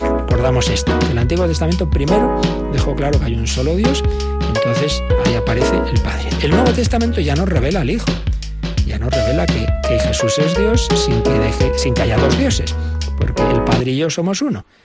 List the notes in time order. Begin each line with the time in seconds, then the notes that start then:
Already playing: B1 G#3 B3 C#4 E4 G#4
0.31 C#2 B4, kick, closed hi-hat
0.66 snare, closed hi-hat
0.87 D#2 A#3 B3 D#4 F#4, snare
1.01 snare, closed hi-hat
1.22 kick
1.37 closed hi-hat
1.72 C#2, closed hi-hat
1.92 kick
2.08 G#1 F#3 B3 D#4 G#4, closed hi-hat
2.43 snare, closed hi-hat
2.78 kick, closed hi-hat
3.13 C#2, kick, closed hi-hat
3.49 open hi-hat
3.84 G#4, snare, closed hi-hat
4.04 kick
4.20 closed hi-hat
4.41 snare
4.55 C#5, closed hi-hat
4.76 snare
4.90 B1, closed hi-hat
5.10 B4, kick
5.25 snare, closed hi-hat
5.47 snare
5.60 G#3 B3 C#4 E4 A#4, closed hi-hat
5.96 C#2, kick, closed hi-hat
6.31 snare, closed hi-hat
6.51 D#2 A#3 C#4 D#4 F#4, snare
6.66 snare, closed hi-hat
6.86 kick
7.01 closed hi-hat
7.36 C#2, closed hi-hat
7.56 kick
7.71 G#1, closed hi-hat
8.07 G#1, snare, closed hi-hat
8.27 kick
8.43 closed hi-hat
8.63 snare
8.78 C#2, kick, closed hi-hat
9.13 E5, open hi-hat
9.48 snare, closed hi-hat
9.68 kick
9.84 D#5, closed hi-hat
10.04 snare
10.18 C#5, closed hi-hat
10.40 snare
10.54 B1 A#4, closed hi-hat
10.74 kick
10.90 G#4, snare, closed hi-hat
11.11 snare
11.25 G#3 B3 C#4 E4, closed hi-hat
11.60 C#2 B4, kick, closed hi-hat
11.96 snare, closed hi-hat
12.16 D#2 A#3 B3 D#4 F#4, snare
12.31 snare, closed hi-hat
12.51 kick
12.67 closed hi-hat
13.01 C#2, closed hi-hat
13.22 kick
13.36 G#1 F#3 B3 D#4 G#4, closed hi-hat
13.72 snare, closed hi-hat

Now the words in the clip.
recordamos esto, que el Antiguo Testamento primero dejó claro que hay un solo Dios y entonces ahí aparece el Padre. El Nuevo Testamento ya nos revela al Hijo. Ya nos revela que, que Jesús es Dios sin que, deje, sin que haya dos dioses, porque el Padre y yo somos uno.